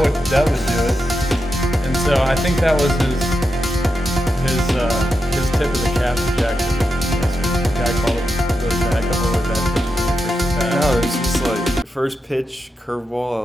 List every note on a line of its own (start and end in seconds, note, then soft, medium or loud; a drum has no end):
0.00 11.82 F3 medium
0.00 11.82 C4 medium
0.04 0.11 F4 medium
0.04 kick loud
0.04 closed hi-hat loud
0.04 ride medium
0.04 tambourine soft
0.15 0.22 F4 medium
0.15 closed hi-hat medium
0.15 tambourine soft
0.25 0.35 F1 loud
0.25 open hi-hat loud
0.25 tambourine medium
0.36 0.46 F1 medium
0.36 0.43 F4 medium
0.36 closed hi-hat medium
0.36 tambourine soft
0.47 0.53 F4 medium
0.47 kick loud
0.47 closed hi-hat loud
0.47 ride medium
0.47 tambourine soft
0.57 closed hi-hat medium
0.57 tambourine soft
0.68 0.78 F1 loud
0.68 0.75 F4 medium
0.68 open hi-hat loud
0.68 tambourine medium
0.78 0.89 F1 medium
0.78 0.85 F4 medium
0.78 closed hi-hat medium
0.78 tambourine soft
0.89 kick loud
0.89 closed hi-hat loud
0.89 ride medium
0.89 tambourine soft
0.99 1.06 F4 medium
0.99 closed hi-hat medium
0.99 tambourine soft
1.10 1.20 F1 loud
1.10 1.17 F4 medium
1.10 open hi-hat loud
1.10 tambourine medium
1.20 1.31 F1 medium
1.20 open hi-hat medium
1.20 tambourine soft
1.31 1.38 F4 medium
1.31 kick loud
1.31 snare loud
1.31 ride medium
1.31 tambourine soft
1.42 1.48 F4 medium
1.42 closed hi-hat medium
1.42 tambourine soft
1.52 1.62 F1 loud
1.52 open hi-hat loud
1.52 tambourine medium
1.63 1.73 F1 medium
1.63 1.70 F4 medium
1.63 closed hi-hat medium
1.63 tambourine soft
1.73 1.80 F4 medium
1.73 kick loud
1.73 closed hi-hat loud
1.73 ride medium
1.73 tambourine soft
1.84 closed hi-hat medium
1.84 tambourine soft
1.94 2.04 F1 loud
1.94 2.01 F4 medium
1.94 open hi-hat loud
1.94 tambourine medium
2.05 2.15 F1 medium
2.05 2.12 F4 medium
2.05 closed hi-hat medium
2.05 tambourine soft
2.16 kick loud
2.16 closed hi-hat medium
2.16 ride medium
2.16 tambourine soft
2.26 2.33 F4 medium
2.26 closed hi-hat medium
2.26 tambourine soft
2.37 2.47 F1 loud
2.37 2.44 F4 medium
2.37 open hi-hat loud
2.37 tambourine medium
2.47 2.58 F1 medium
2.47 open hi-hat medium
2.47 tambourine soft
2.58 2.65 F4 medium
2.58 kick loud
2.58 closed hi-hat loud
2.58 ride medium
2.58 tambourine soft
2.68 2.75 F4 medium
2.68 closed hi-hat medium
2.68 tambourine soft
2.79 2.89 F1 loud
2.79 open hi-hat loud
2.79 tambourine medium
2.90 3.00 F1 medium
2.90 2.96 F4 medium
2.90 closed hi-hat medium
2.90 tambourine soft
3.00 3.07 F4 medium
3.00 kick loud
3.00 snare loud
3.00 closed hi-hat medium
3.00 ride medium
3.00 tambourine soft
3.11 closed hi-hat medium
3.11 tambourine soft
3.21 3.31 F1 loud
3.21 3.28 F4 medium
3.21 open hi-hat loud
3.21 tambourine medium
3.32 3.42 F1 medium
3.32 3.39 F4 medium
3.32 closed hi-hat medium
3.32 tambourine soft
3.42 kick loud
3.42 closed hi-hat loud
3.42 ride medium
3.42 tambourine soft
3.53 3.60 F4 medium
3.53 closed hi-hat medium
3.53 tambourine soft
3.63 3.73 F1 loud
3.63 3.70 F4 medium
3.63 open hi-hat loud
3.63 tambourine medium
3.74 3.84 F1 medium
3.74 closed hi-hat medium
3.74 tambourine soft
3.85 3.91 F4 medium
3.85 kick loud
3.85 closed hi-hat loud
3.85 ride medium
3.85 tambourine soft
3.95 4.02 F4 medium
3.95 closed hi-hat medium
3.95 tambourine soft
4.06 4.16 F1 loud
4.06 open hi-hat loud
4.06 tambourine medium
4.16 4.27 F1 medium
4.16 4.23 F4 medium
4.16 closed hi-hat medium
4.16 tambourine soft
4.27 4.34 F4 medium
4.27 kick loud
4.27 closed hi-hat medium
4.27 ride medium
4.27 tambourine soft
4.38 closed hi-hat soft
4.38 tambourine soft
4.48 4.58 F1 loud
4.48 open hi-hat loud
4.48 tambourine medium
4.59 4.69 F1 medium
4.59 4.65 F4 medium
4.59 open hi-hat medium
4.59 tambourine soft
4.69 4.76 F4 medium
4.69 kick loud
4.69 snare loud
4.69 closed hi-hat medium
4.69 ride medium
4.69 tambourine soft
4.80 4.87 D#4 medium
4.80 closed hi-hat medium
4.80 tambourine soft
4.90 5.00 F1 medium
4.90 4.97 F4 medium
4.90 open hi-hat loud
4.90 tambourine medium
5.01 5.11 F1 medium
5.01 5.11 F4 medium
5.01 closed hi-hat medium
5.01 tambourine soft
5.11 kick loud
5.11 closed hi-hat loud
5.11 ride medium
5.11 tambourine soft
5.22 5.29 F4 medium
5.22 closed hi-hat medium
5.22 tambourine soft
5.32 5.43 F1 loud
5.32 5.39 F4 medium
5.32 open hi-hat loud
5.32 tambourine medium
5.43 5.53 F1 medium
5.43 closed hi-hat medium
5.43 tambourine soft
5.54 5.60 F4 medium
5.54 kick loud
5.54 closed hi-hat medium
5.54 ride medium
5.54 tambourine soft
5.64 5.71 F4 medium
5.64 closed hi-hat medium
5.64 tambourine soft
5.75 5.85 F1 loud
5.75 open hi-hat loud
5.75 tambourine medium
5.85 5.96 F1 medium
5.85 5.92 F4 medium
5.85 open hi-hat medium
5.85 tambourine soft
5.96 6.03 F4 medium
5.96 kick loud
5.96 closed hi-hat medium
5.96 ride medium
5.96 tambourine soft
6.07 closed hi-hat soft
6.07 tambourine soft
6.17 6.27 F1 loud
6.17 6.24 F4 medium
6.17 open hi-hat loud
6.17 tambourine medium
6.28 6.38 F1 medium
6.28 6.34 F4 medium
6.28 closed hi-hat medium
6.28 tambourine soft
6.38 kick loud
6.38 snare loud
6.38 closed hi-hat medium
6.38 ride medium
6.38 tambourine soft
6.49 6.55 F4 medium
6.49 closed hi-hat medium
6.49 tambourine soft
6.59 6.69 F1 medium
6.59 6.66 F4 medium
6.59 open hi-hat loud
6.59 tambourine medium
6.70 6.80 F1 medium
6.70 closed hi-hat medium
6.70 tambourine soft
6.80 6.87 F4 medium
6.80 kick loud
6.80 closed hi-hat medium
6.80 ride medium
6.80 tambourine soft
6.91 6.98 F4 medium
6.91 closed hi-hat soft
6.91 tambourine soft
7.01 7.12 F1 loud
7.01 open hi-hat loud
7.01 tambourine medium
7.12 7.22 F1 medium
7.12 7.19 F4 medium
7.12 closed hi-hat medium
7.12 tambourine soft
7.23 7.29 F4 medium
7.23 kick loud
7.23 closed hi-hat medium
7.23 ride medium
7.23 tambourine soft
7.33 closed hi-hat medium
7.33 tambourine soft
7.44 7.54 F1 loud
7.44 7.51 F4 medium
7.44 open hi-hat loud
7.44 tambourine medium
7.54 7.65 F1 medium
7.54 7.61 F4 medium
7.54 closed hi-hat medium
7.54 tambourine soft
7.65 kick loud
7.65 closed hi-hat loud
7.65 ride medium
7.65 tambourine soft
7.76 7.82 F4 medium
7.76 closed hi-hat soft
7.76 tambourine soft
7.86 7.96 F1 loud
7.86 7.93 F4 medium
7.86 open hi-hat loud
7.86 tambourine medium
7.97 8.07 F1 medium
7.97 open hi-hat medium
7.97 tambourine soft
8.07 8.14 F4 medium
8.07 kick loud
8.07 snare loud
8.07 closed hi-hat medium
8.07 ride medium
8.07 tambourine soft
8.18 8.25 F4 medium
8.18 closed hi-hat medium
8.18 tambourine soft
8.28 8.38 F1 loud
8.28 open hi-hat loud
8.28 tambourine medium
8.39 8.49 F1 medium
8.39 8.46 F4 medium
8.39 closed hi-hat soft
8.39 tambourine soft
8.49 8.56 F4 medium
8.49 kick loud
8.49 closed hi-hat medium
8.49 ride medium
8.49 tambourine soft
8.60 closed hi-hat medium
8.60 tambourine soft
8.70 8.81 F1 loud
8.70 8.77 F4 medium
8.70 open hi-hat loud
8.70 tambourine medium
8.81 8.91 F1 medium
8.81 8.88 F4 medium
8.81 closed hi-hat medium
8.81 tambourine soft
8.92 kick loud
8.92 closed hi-hat medium
8.92 ride medium
8.92 tambourine soft
9.02 9.09 F4 medium
9.02 closed hi-hat medium
9.02 tambourine soft
9.13 9.23 F1 loud
9.13 9.20 F4 medium
9.13 open hi-hat loud
9.13 tambourine medium
9.23 9.34 F1 medium
9.23 open hi-hat medium
9.23 tambourine soft
9.34 9.41 F4 medium
9.34 kick loud
9.34 closed hi-hat loud
9.34 ride medium
9.34 tambourine soft
9.45 9.51 F4 medium
9.45 closed hi-hat medium
9.45 tambourine soft
9.55 9.65 F1 loud
9.55 open hi-hat loud
9.55 tambourine medium
9.66 9.76 F1 medium
9.66 9.72 F4 medium
9.66 closed hi-hat medium
9.66 tambourine soft
9.76 9.83 F4 medium
9.76 kick loud
9.76 snare loud
9.76 closed hi-hat medium
9.76 ride medium
9.76 tambourine soft
9.87 closed hi-hat medium
9.87 tambourine soft
9.97 10.07 F1 loud
9.97 10.04 F4 medium
9.97 open hi-hat loud
9.97 tambourine medium
10.08 10.18 F1 medium
10.08 10.15 F4 medium
10.08 closed hi-hat medium
10.08 tambourine soft
10.18 closed hi-hat loud
10.18 ride medium
10.18 tambourine soft
10.29 10.36 F4 medium
10.29 closed hi-hat medium
10.29 tambourine soft
10.39 10.50 F1 loud
10.39 10.46 F4 medium
10.39 open hi-hat loud
10.39 tambourine medium
10.50 10.60 F1 medium
10.50 closed hi-hat medium
10.50 tambourine soft
10.61 10.67 F4 medium
10.61 closed hi-hat medium
10.61 ride medium
10.61 tambourine soft
10.71 10.78 F4 medium
10.71 closed hi-hat medium
10.71 tambourine soft
10.82 10.92 F1 loud
10.82 open hi-hat loud
10.82 tambourine medium
10.92 11.03 F1 medium
10.92 10.99 F4 medium
10.92 closed hi-hat medium
10.92 tambourine soft
11.03 11.10 F4 medium
11.03 snare medium
11.03 closed hi-hat medium
11.03 ride medium
11.03 tambourine soft
11.14 snare medium
11.14 closed hi-hat medium
11.14 tambourine soft
11.24 11.34 F1 loud
11.24 open hi-hat loud
11.24 tambourine medium
11.35 11.45 F1 medium
11.35 11.41 F4 medium
11.35 snare medium
11.35 open hi-hat medium
11.35 tambourine soft
11.45 11.52 F4 medium
11.45 snare medium
11.45 closed hi-hat medium
11.45 ride medium
11.45 tambourine soft
11.56 closed hi-hat medium
11.56 tambourine soft
11.66 11.76 F1 loud
11.66 11.73 F4 medium
11.66 snare loud
11.66 open hi-hat loud
11.66 tambourine medium
11.77 11.82 F1 medium
11.77 11.82 F4 medium
11.77 snare medium
11.77 closed hi-hat medium
11.77 tambourine soft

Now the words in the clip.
would that would do it." And so I think that was his his uh, his tip of the cap to Jackson. Yes, sir. The guy called a really bad, a couple really bad pitches in your first at bat. no, it was just like first pitch curveball.